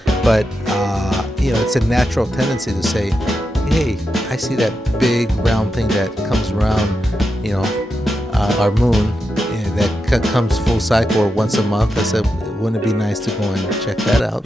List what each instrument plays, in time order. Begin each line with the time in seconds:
0.06 fingered electric bass F#1, horn section C#3 A#3 F#4, upright piano C#4 F#4 A#4 C#5 F#5, clean electric guitar F#4 A#4 C#5, kick, snare, crash
0.23 fingered electric bass B1, upright piano B3 D#4 F#4 B4, kick, snare, closed hi-hat, tambourine
0.50 fingered electric bass F#1, closed hi-hat, tambourine, muted conga
0.60 upright piano B3 D#4 F#4 B4
0.66 clean electric guitar D#4 F#4 B4, snare, clap, closed hi-hat, tambourine, high conga
0.80 muted fingered electric bass stroke
0.94 fingered electric bass C#2, upright piano B3 D#4 F#4 B4, closed hi-hat, tambourine, muted conga
1.03 low conga
1.10 upright piano B3 D#4 F#4 C#5, snare, closed hi-hat, muted conga
1.37 fingered electric bass B1, kick, closed hi-hat, tambourine, low conga
1.46 upright piano B3 D#4 F#4 B4, snare
1.54 clean electric guitar D#4 F#4 B4, snare, clap, closed hi-hat, tambourine, high conga
1.81 fingered electric bass G#1, kick, closed hi-hat, tambourine
1.89 fingered electric bass D#2, upright piano B3 D#4 F#4 B4, high conga
1.96 fingered electric bass E2, upright piano B3 E4 G#4 B4, kick, snare, closed hi-hat, tambourine
2.24 fingered electric bass B1, closed hi-hat, tambourine, muted conga
2.31 upright piano B3 E4 G#4 B4
2.40 clean electric guitar E4 G#4 B4, snare, clap, closed hi-hat, tambourine, high conga
2.55 muted fingered electric bass stroke
2.67 fingered electric bass E2, upright piano B3 E4 G#4 B4, closed hi-hat, tambourine, muted conga
2.76 low conga
2.84 upright piano B3 E4 G#4 B4, snare, closed hi-hat, tambourine, muted conga
3.10 fingered electric bass D#2, upright piano G#5, kick, closed hi-hat, low conga
3.19 upright piano B3 E4 G#4 C5, snare
3.25 clean electric guitar E4 G#4, upright piano C#5 F#5, snare, closed hi-hat, high conga
3.29 clean electric guitar B4, clap, tambourine
3.55 fingered electric bass E2, upright piano C#4 E4 A4 C#5 E5, kick, closed hi-hat, tambourine
3.63 fingered electric bass D#2, high conga
3.71 fingered electric bass E2, kick, snare, closed hi-hat, tambourine, muted conga
3.99 fingered electric bass E2, closed hi-hat, tambourine, muted conga
4.07 upright piano C#4 E4 A4 C#5
4.14 clean electric guitar E4 A4 C#5, snare, clap, closed hi-hat, tambourine, high conga
4.29 muted fingered electric bass stroke
4.42 fingered electric bass B2, upright piano C#4 E4 A4 C#5, closed hi-hat, tambourine, muted conga
4.50 low conga
4.57 upright piano C#4 E4 A4 C#5, snare, closed hi-hat, tambourine, muted conga
4.85 fingered electric bass A2, kick, closed hi-hat, low conga
4.94 upright piano C#4 E4 A4 C#5
5.01 clean electric guitar E4 A4 C#5, snare, clap, closed hi-hat, tambourine, high conga
5.29 fingered electric bass F#2, kick, closed hi-hat, tambourine
5.38 fingered electric bass F2, upright piano C#4 E4 A4 C#5, high conga
5.45 fingered electric bass F#2, upright piano C#4 F#4 A4 C#5, kick, snare, closed hi-hat, tambourine
5.73 fingered electric bass C#2, closed hi-hat, tambourine, muted conga
5.81 upright piano C#4 F#4 A4 C#5
5.89 clean electric guitar F#4 A4 C#5, snare, clap, closed hi-hat, tambourine, high conga
6.03 muted fingered electric bass stroke
6.16 fingered electric bass G#2, upright piano C#4 F#4 A4 D#5, closed hi-hat, tambourine, muted conga
6.25 low conga
6.32 upright piano C#4 F#4 A4 C#5, kick, snare, closed hi-hat, tambourine, muted conga
6.47 fingered electric bass F#2
6.60 fingered electric bass D#2, kick, closed hi-hat, tambourine, low conga
6.68 fingered electric bass E2, upright piano C#4 F#4 A4 C#5, snare
6.76 clean electric guitar F#4 A4 C#5, snare, clap, closed hi-hat, tambourine, high conga
6.90 fingered electric bass F#2
7.04 fingered electric bass A#1, kick, closed hi-hat, tambourine
7.12 upright piano C#4 F#4 A4 C#5, high conga
7.19 fingered electric bass B1, upright piano B3 D#4 F#4 B4, kick, snare, closed hi-hat, tambourine
7.47 fingered electric bass F#1, closed hi-hat, tambourine, muted conga
7.55 upright piano B3 D#4 F#4 B4
7.63 clean electric guitar D#4 F#4 B4, snare, clap, closed hi-hat, tambourine, high conga
7.77 muted fingered electric bass stroke
7.90 fingered electric bass C#2, upright piano B3 D#4 F#4 B4, closed hi-hat, tambourine, muted conga
7.98 low conga
8.06 upright piano B3 D#4 F#4 B4, snare, closed hi-hat, tambourine, muted conga
8.33 fingered electric bass B1, kick, closed hi-hat, tambourine, low conga
8.42 upright piano B3 D#4 F#4 A#4, snare
8.47 upright piano C#4 A4 B4, clean electric guitar D#4 F#4 B4, snare, clap, closed hi-hat, tambourine, high conga
8.77 fingered electric bass G#1, upright piano D#4 B4, kick, closed hi-hat, tambourine
8.86 fingered electric bass D#2, high conga
8.92 fingered electric bass E2, upright piano B3 E4 G#4 B4, kick, snare, closed hi-hat, tambourine
9.20 fingered electric bass B1, closed hi-hat, tambourine, muted conga
9.28 upright piano B3 E4 G#4 B4
9.37 clean electric guitar E4 G#4 B4, snare, clap, closed hi-hat, tambourine, high conga
9.51 muted fingered electric bass stroke
9.64 fingered electric bass E2, upright piano B3 E4 G#4 B4, closed hi-hat, tambourine, muted conga
9.72 low conga
9.79 upright piano B3 E4 G#4 C#5, snare, closed hi-hat, tambourine, muted conga
10.07 fingered electric bass D#2, kick, closed hi-hat, tambourine, low conga
10.14 upright piano B3 E4 G#4 B4
10.20 clean electric guitar E4 G#4, upright piano C#5 E5, closed hi-hat, high conga
10.24 clean electric guitar B4, snare, clap, tambourine
10.50 fingered electric bass E2, upright piano C#4 E4 A4 C#5 A5, kick, closed hi-hat, tambourine
10.59 fingered electric bass D#2, high conga
10.66 fingered electric bass E2, kick, snare, closed hi-hat, tambourine
10.94 fingered electric bass E2, closed hi-hat, tambourine, muted conga
11.02 upright piano C#4 E4 A4 C#5
11.09 clean electric guitar E4 A4 C#5, snare, clap, closed hi-hat, tambourine, high conga
11.23 muted fingered electric bass stroke
11.36 fingered electric bass B2, upright piano C#4 E4 A4 C#5, closed hi-hat, tambourine, muted conga
11.45 low conga
11.53 upright piano C#4 E4 A4 C#5, snare, closed hi-hat, muted conga
11.80 fingered electric bass A2, upright piano E5 C#6, kick, closed hi-hat, tambourine, low conga
11.89 snare
11.96 fingered electric bass F#2, clean electric guitar E4 A4 C#5, upright piano D#5 B5, snare, clap, closed hi-hat, tambourine, high conga
12.24 upright piano C#5 A5, kick, closed hi-hat, tambourine
12.32 fingered electric bass E2, high conga
12.40 upright piano C#4 F#4 A#4 C#5
12.76 upright piano C#4 F#4 A#4 C#5
12.82 clean electric guitar F#4 A#4 C#5
13.11 upright piano C#4 F#4 A#4 C#5
13.27 upright piano C#4 F#4 A#4 E5, snare
13.41 snare
13.55 snare
13.63 upright piano C#4 F#4 A#4 C5
13.69 clean electric guitar F#4 A#4 C#5, upright piano C#5, snare
13.98 snare
14.06 upright piano C#4 F#4 A#4 D#5, snare
14.13 fingered electric bass B1, horn section F#3 D#4 C#5, upright piano F#3 B3 D#4 F#4 B4, kick, snare, crash, tambourine